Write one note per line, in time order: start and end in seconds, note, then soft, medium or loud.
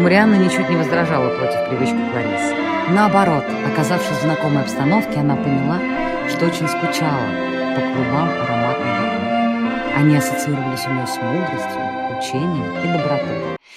0.03 0.87 F2 medium
0.03 1.53 C4 medium
0.03 0.90 G4 medium
0.03 0.88 E5 medium
0.15 0.32 G3 medium
0.25 0.42 E4 medium
0.36 0.53 G4 medium
0.46 0.64 C5 medium
0.56 0.74 E5 medium
0.68 0.85 C5 medium
0.77 0.89 G4 medium
0.89 1.72 F2 medium
0.89 1.74 A4 medium
0.89 1.73 D5 medium
0.99 1.17 A3 medium
1.10 1.27 F4 medium
1.21 1.39 A4 medium
1.32 1.49 D5 medium
1.42 1.59 F5 medium
1.53 1.70 D5 medium
1.64 1.75 A4 medium
1.74 2.58 G2 medium
1.74 1.97 A#3 loud
1.74 2.61 A#4 medium
1.74 3.50 F5 medium
1.86 2.03 A#3 medium
1.96 2.18 C4 medium
1.96 2.14 F4 medium
2.07 2.24 A#4 medium
2.17 2.60 D4 loud
2.17 2.36 D5 medium
2.29 2.46 F5 medium
2.41 2.57 D5 medium
2.50 2.60 A#4 medium
2.59 3.46 G2 medium
2.59 2.82 E4 loud
2.59 3.49 D5 medium
2.71 2.88 G3 medium
2.80 2.91 D4 medium
2.80 3.00 F4 medium
2.92 2.96 C4 medium
2.92 3.10 G4 medium
3.02 3.10 B3 loud
3.02 3.21 D5 medium
3.15 3.33 F5 medium
3.24 3.32 A3 medium
3.24 3.44 D5 medium
3.36 3.48 G4 medium
3.47 4.36 C2 medium
3.47 3.95 A3 loud
3.47 5.09 C5 medium
3.47 5.09 E5 medium
3.60 3.78 G3 medium
3.70 3.88 E4 medium
3.83 4.00 G4 soft
3.93 4.50 G3 medium
3.93 4.11 C5 medium
4.05 4.23 E5 medium
4.17 4.34 C5 medium
4.29 4.46 G4 medium
4.41 4.58 G2 soft
4.50 4.68 G3 soft
4.50 4.55 A3 medium
4.62 4.66 A#3 medium
4.62 4.80 E4 medium
4.73 4.85 C4 medium
4.73 4.92 G4 medium
4.83 4.98 D4 medium
4.83 5.03 C5 medium
4.97 5.07 C4 medium
4.97 5.15 E5 medium
5.07 5.12 A3 medium
5.07 5.26 C5 medium
5.18 5.31 A#3 medium
5.18 5.31 G4 medium
5.29 6.17 F2 medium
5.29 5.54 A3 medium
5.29 5.71 C5 medium
5.29 5.71 F5 medium
5.42 5.59 F3 soft
5.52 5.74 A#3 medium
5.52 5.71 F4 soft
5.66 5.82 C4 medium
5.74 5.98 C4 medium
5.74 6.60 C5 medium
5.74 5.93 C5 medium
5.74 6.61 F5 medium
5.88 6.04 F5 medium
5.97 6.18 E4 medium
5.97 6.16 C5 medium
6.10 6.27 F4 medium
6.18 6.37 C3 soft
6.18 6.40 D4 medium
6.31 6.48 F3 soft
6.41 6.49 E4 medium
6.41 6.59 F4 soft
6.53 6.70 C4 medium
6.62 6.86 F4 medium
6.62 7.05 C5 medium
6.62 6.81 C5 medium
6.62 7.08 F5 medium
6.75 6.92 F5 medium
6.85 7.09 D4 medium
6.85 7.02 C5 medium
6.97 7.07 F4 medium
7.06 7.92 F2 medium
7.06 8.59 C4 loud
7.06 7.92 C5 medium
7.06 7.94 E5 medium
7.18 7.35 G3 medium
7.27 7.45 E4 medium
7.40 7.57 G4 medium
7.51 7.68 C5 medium
7.61 7.78 E5 medium
7.73 7.90 C5 medium
7.82 7.93 G4 medium
7.93 8.77 F2 medium
7.93 8.78 D5 medium
7.93 8.78 F5 medium
8.04 8.21 A3 medium
8.14 8.32 F4 medium
8.25 8.43 A4 medium
8.35 8.53 D5 medium
8.47 8.64 F5 medium
8.58 8.75 D5 medium
8.68 8.79 A4 medium
8.79 9.62 G2 medium
8.79 9.02 G3 loud
8.79 9.19 D5 medium
8.79 9.19 F5 medium
8.89 9.07 A#3 medium
9.00 9.22 A3 loud
9.00 9.17 F4 medium
9.11 9.28 A#4 medium
9.22 9.66 A#3 loud
9.22 9.66 D5 medium
9.22 9.39 D5 medium
9.22 9.65 F5 medium
9.32 9.50 F5 medium
9.43 9.60 D5 medium
9.54 9.65 A#4 medium
9.64 10.50 A2 medium
9.64 9.85 C4 loud
9.64 10.08 C5 medium
9.64 10.08 F5 medium
9.75 9.93 A3 medium
9.86 10.07 D4 loud
9.86 10.04 F4 medium
9.97 10.15 A4 medium
10.07 10.29 C4 loud
10.07 10.52 C5 medium
10.07 10.27 C5 medium
10.07 10.55 F5 medium
10.20 10.37 F5 medium
10.30 10.38 D4 medium
10.30 10.48 C5 medium
10.41 10.52 A4 medium
10.52 11.40 C2 medium
10.52 10.98 F4 medium
10.52 10.97 C5 medium
10.52 10.96 G5 medium
10.63 10.81 G3 soft
10.75 10.93 G4 soft
10.86 11.04 C4 medium
10.97 12.10 E4 medium
10.97 11.16 C5 medium
10.97 12.11 C5 medium
10.97 12.10 G5 medium
11.09 11.27 G5 medium
11.20 11.38 C5 soft
11.31 11.49 G4 soft
11.43 11.61 G2 soft
11.56 11.73 G3 soft
11.66 11.84 G4 soft
11.77 11.95 C4 soft
11.90 12.07 C5 soft
12.01 12.18 G5 soft
12.12 12.29 C5 soft
12.24 12.34 G4 soft
12.32 12.56 F2 soft
12.32 12.78 C4 medium
12.32 12.77 C5 medium
12.57 12.96 F3 soft
12.57 12.97 C4 soft
12.57 12.97 A4 soft
12.76 12.99 F4 medium
12.76 13.00 F5 medium
12.99 13.20 F3 soft
12.99 13.20 C4 soft
12.99 13.20 D4 medium
12.99 13.21 A4 soft
12.99 13.21 D5 medium
13.20 13.43 E2 medium
13.20 13.29 C#4 soft
13.20 13.57 G4 medium
13.20 13.41 C#5 medium
13.42 13.57 G3 soft
13.42 13.57 A#3 soft
13.42 13.57 C4 medium
13.42 13.57 A#4 soft
13.42 13.50 C5 medium